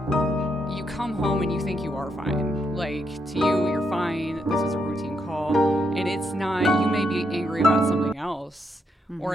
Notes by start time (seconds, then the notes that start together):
Already playing: C2 G3 C4 G4 D#5 C6 D#6
0.07 D2 G3 A#3
0.12 G4 D#5 A#5 D#6
1.18 D2 G3
1.22 A#3 G4 D5 A#5 D6
2.26 D2 A3 D4
2.31 F#4
3.35 G2 A#3 D4
3.40 G4 D#5 A#5 D#6
4.46 G2 A#3
4.50 D4 G4 D5 A#5 D6
5.49 G2 A#3 D4
5.54 G4 A#4 G5 A#5
6.60 G2 A3 C#4
6.65 E4 F#5 C#6 F#6
7.59 G2 A3
7.64 C#4 E4 E5 C#6 E6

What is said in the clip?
you come home and you think you are fine. Like to you, you're fine. This is a routine call. And it's not, you may be angry about something else, or mm-hmm.